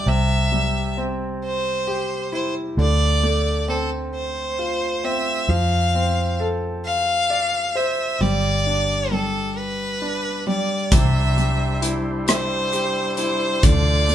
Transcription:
0.06 2.74 C2 medium
0.06 2.74 C3 medium
0.06 0.98 E5 medium
0.52 2.29 G3 soft
0.97 2.74 C4 soft
1.44 2.30 C5 medium
1.87 2.75 G4 soft
2.32 2.76 E4 soft
2.32 2.54 C5 medium
2.77 5.45 D2 medium
2.77 5.45 D3 medium
2.77 3.65 D5 medium
3.23 5.00 A3 soft
3.68 5.03 C4 soft
3.68 3.89 A4 medium
4.15 5.06 C5 medium
4.59 5.46 F4 soft
5.04 5.48 C4 soft
5.04 5.51 E5 medium
5.49 8.16 F2 loud
5.49 8.16 F3 medium
5.49 6.40 F5 medium
5.95 7.71 C4 soft
6.40 8.17 A4 soft
6.86 7.78 F5 loud
7.30 8.18 D5 soft
7.75 8.19 C5 soft
7.75 8.23 E5 medium
8.21 10.88 G1 loud
8.21 9.10 G3 medium
8.21 9.13 D5 medium
8.67 10.00 D4 soft
9.11 10.45 G3 soft
9.11 9.59 A4 medium
9.57 10.47 B4 medium
10.02 10.89 D4 soft
10.47 10.91 G3 soft
10.47 10.95 D5 medium
10.92 13.59 C2 medium
10.92 13.59 C3 medium
10.92 13.61 G3 medium
10.92 14.14 D4 soft
10.92 13.60 E4 medium
10.92 14.14 C5 medium
10.92 11.83 E5 medium
10.92 kick loud
10.92 closed hi-hat medium
11.37 13.14 G3 soft
11.37 closed hi-hat soft
11.82 13.17 E4 soft
11.82 closed hi-hat medium
12.28 13.14 C5 medium
12.28 cross-stick medium
12.28 closed hi-hat medium
12.72 13.60 G4 soft
12.72 closed hi-hat soft
13.17 13.62 E4 soft
13.17 13.65 C5 medium
13.17 closed hi-hat medium
13.63 14.14 D2 loud
13.63 14.14 D3 medium
13.63 14.14 A3 medium
13.63 14.14 F4 medium
13.63 14.14 D5 loud
13.63 kick medium
13.63 closed hi-hat medium
14.09 14.14 A3 soft
14.09 closed hi-hat soft

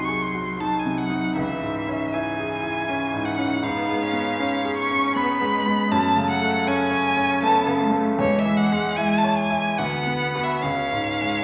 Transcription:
0.00 1.33 C2 soft
0.00 0.86 C3 soft
0.00 1.34 F#3 soft
0.00 0.61 D#4 soft
0.00 0.25 F#4 soft
0.05 0.50 G#4 soft
0.05 0.24 C#6 medium
0.22 0.62 C6 medium
0.35 0.76 F#4 soft
0.60 1.02 D#4 soft
0.60 0.81 A5 medium
0.79 0.99 G#5 medium
0.86 1.27 C3 soft
0.98 1.36 F#5 medium
1.10 1.37 D#4 soft
1.36 3.60 C#2 soft
1.36 2.13 E3 soft
1.36 2.15 E5 medium
1.63 2.04 G#2 soft
1.88 2.29 C#4 soft
2.13 3.61 E3 soft
2.13 2.54 E4 soft
2.13 3.27 G#5 medium
2.39 2.79 G#4 soft
2.63 3.04 E4 soft
2.89 3.29 C#4 soft
3.14 3.54 G#2 soft
3.25 3.65 F#5 medium
3.38 3.64 C#4 soft
3.62 5.87 G#2 medium
3.62 4.04 B3 medium
3.62 4.77 F5 medium
3.89 4.30 G#3 soft
4.03 4.40 C#4 medium
4.13 4.55 B3 soft
4.40 4.81 C#4 soft
4.40 5.17 C#4 medium
4.65 5.06 G#4 soft
4.77 5.15 C#6 medium
4.91 5.31 C#4 soft
5.16 5.57 B3 medium
5.16 5.56 B3 medium
5.16 5.93 B5 medium
5.41 5.82 G#3 soft
5.55 5.93 G#3 medium
5.66 5.92 B3 soft
5.91 8.16 F#2 medium
5.91 6.68 A3 medium
5.91 6.29 A5 medium
6.16 6.58 C#3 soft
6.30 6.70 F#5 medium
6.42 6.83 A3 soft
6.67 7.45 C#4 medium
6.67 7.08 C#4 soft
6.67 7.42 G#5 medium
6.91 7.32 C#5 soft
7.17 7.58 C#4 soft
7.42 7.83 A3 medium
7.42 7.82 B3 medium
7.42 7.80 A5 medium
7.67 8.09 C#3 medium
7.81 8.19 A3 medium
7.92 8.19 A3 soft
8.19 9.75 E2 medium
8.19 8.97 G#3 medium
8.19 8.40 C#5 medium
8.39 8.59 E5 medium
8.45 8.88 E3 soft
8.57 8.98 F#5 medium
8.72 9.15 G#3 medium
8.97 9.82 G#3 medium
8.97 9.41 E4 medium
8.97 9.19 G#5 medium
9.18 9.37 A5 medium
9.24 9.68 C#5 soft
9.37 9.80 G#5 medium
9.50 9.79 E4 soft
9.78 10.61 D2 medium
9.78 10.63 B3 medium
9.78 10.45 F#5 medium
10.07 10.52 B3 soft
10.35 10.61 F#4 soft
10.35 10.61 B4 soft
10.43 10.64 E5 medium
10.62 11.43 C#2 soft
10.62 11.43 C#4 medium
10.62 11.43 F5 medium
10.93 11.39 G#2 soft
11.21 11.43 G#3 soft

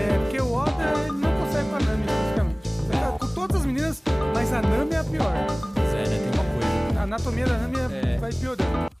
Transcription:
0.00 sub drop medium
0.09 0.21 D2 medium
0.09 0.25 G3 medium
0.09 0.26 A3 medium
0.09 0.26 C4 medium
0.09 0.26 D4 medium
0.09 0.26 A4 loud
0.09 kick loud
0.09 cabasa medium
0.25 cabasa soft
0.38 0.67 A1 medium
0.38 kick medium
0.38 open hi-hat loud
0.54 low conga loud
0.54 cabasa medium
0.67 0.89 D2 medium
0.67 kick loud
0.67 snare loud
0.67 cabasa medium
0.81 0.96 G3 medium
0.81 0.96 A3 medium
0.81 0.96 C4 medium
0.81 0.96 D4 medium
0.81 0.96 A4 loud
0.81 cabasa soft
0.95 1.07 A1 medium
0.95 open hi-hat loud
0.95 high woodblock medium
1.09 high conga loud
1.09 cabasa medium
1.09 high woodblock medium
1.22 1.35 D2 loud
1.22 2.04 G3 loud
1.22 2.05 A3 medium
1.22 2.05 C4 medium
1.22 2.05 D4 medium
1.22 2.05 A4 loud
1.22 kick loud
1.22 cabasa medium
1.38 low conga medium
1.38 cabasa soft
1.52 1.63 A1 medium
1.52 open hi-hat loud
1.66 high conga medium
1.66 cabasa medium
1.80 2.02 D2 medium
1.80 kick loud
1.80 snare loud
1.80 open hi-hat medium
1.80 cabasa medium
1.94 cabasa soft
2.07 2.30 A1 medium
2.07 2.32 G3 loud
2.07 2.32 A3 medium
2.07 2.32 C4 medium
2.07 2.33 D4 medium
2.07 2.33 A4 loud
2.07 open hi-hat loud
2.23 cabasa medium
2.37 2.48 D2 loud
2.37 kick loud
2.37 cabasa medium
2.51 cabasa soft
2.65 2.93 A1 medium
2.65 open hi-hat loud
2.79 low conga medium
2.79 cabasa medium
2.93 3.15 D2 medium
2.93 kick loud
2.93 snare loud
2.93 cabasa medium
3.07 cabasa soft
3.22 3.33 A1 medium
3.22 open hi-hat loud
3.22 high woodblock medium
3.36 high conga medium
3.36 cabasa medium
3.50 3.61 D2 loud
3.50 kick loud
3.50 cabasa medium
3.64 low conga medium
3.64 cabasa soft
3.78 3.89 A1 medium
3.78 open hi-hat loud
3.93 cabasa medium
4.06 4.29 D2 medium
4.06 4.17 G3 medium
4.06 4.17 A3 medium
4.06 4.18 C4 medium
4.06 4.18 D4 medium
4.06 4.18 A4 loud
4.06 kick loud
4.06 snare loud
4.06 cabasa medium
4.20 4.59 G3 medium
4.20 4.60 A3 medium
4.20 4.60 C4 medium
4.20 4.60 D4 medium
4.20 4.60 A4 medium
4.20 cabasa soft
4.20 high woodblock medium
4.35 4.57 A1 medium
4.35 open hi-hat loud
4.35 high conga medium
4.50 cabasa medium
4.63 4.75 D2 loud
4.63 4.79 G3 loud
4.63 4.79 A3 medium
4.63 4.79 C4 medium
4.63 4.79 D4 medium
4.63 4.79 A4 loud
4.63 kick loud
4.63 cabasa medium
4.78 cabasa soft
4.91 5.20 A1 medium
4.91 kick medium
4.91 open hi-hat loud
5.07 low conga medium
5.07 cabasa medium
5.20 5.42 D2 medium
5.20 kick loud
5.20 snare loud
5.20 cabasa medium
5.34 5.49 G3 medium
5.34 5.49 A3 medium
5.34 5.50 C4 medium
5.34 5.50 D4 medium
5.34 5.50 A4 medium
5.34 cabasa soft
5.48 5.59 A1 medium
5.48 open hi-hat loud
5.48 high woodblock medium
5.63 high conga loud
5.63 cabasa medium
5.63 high woodblock medium
5.76 5.88 D2 loud
5.76 6.58 G3 loud
5.76 6.58 A3 medium
5.76 6.58 C4 medium
5.76 6.58 D4 medium
5.76 6.59 A4 loud
5.76 kick loud
5.76 cabasa medium
5.91 low conga medium
5.91 cabasa soft
6.05 6.16 A1 medium
6.05 open hi-hat loud
6.20 high conga medium
6.20 cabasa medium
6.33 6.55 D2 medium
6.33 kick loud
6.33 snare loud
6.33 open hi-hat medium
6.33 cabasa medium
6.49 cabasa soft
6.61 6.84 E1 medium
6.61 6.86 E3 loud
6.61 6.86 A3 medium
6.61 6.86 B3 medium
6.61 6.86 D4 medium
6.61 6.86 A4 loud
6.61 open hi-hat loud
6.61 high conga medium
6.77 cabasa medium
6.90 7.01 E2 loud
6.90 kick loud
6.90 cabasa medium
7.04 cabasa soft
7.18 7.48 E1 medium
7.18 open hi-hat loud
7.32 low conga medium
7.32 cabasa medium
7.46 7.68 E2 medium
7.46 kick loud
7.46 snare loud
7.46 cabasa medium
7.61 cabasa soft
7.74 7.86 E1 medium
7.74 open hi-hat loud
7.74 high woodblock medium
7.90 high conga medium
7.90 cabasa medium
8.03 8.14 E2 loud
8.03 kick loud
8.03 cabasa medium
8.18 low conga medium
8.18 cabasa soft
8.31 8.43 E1 medium
8.31 open hi-hat loud
8.46 muted fingered electric bass stroke soft
8.46 cabasa medium
8.59 8.82 E2 medium
8.59 8.70 E3 medium
8.59 8.70 A3 medium
8.59 8.70 B3 medium
8.59 8.71 D4 medium
8.59 8.71 A4 medium
8.59 kick loud
8.59 snare loud
8.59 cabasa medium
8.74 8.88 E3 medium
8.74 8.88 A3 medium
8.74 8.88 B3 medium
8.74 8.88 D4 medium
8.74 8.88 A4 medium
8.74 cabasa soft
8.74 high woodblock medium

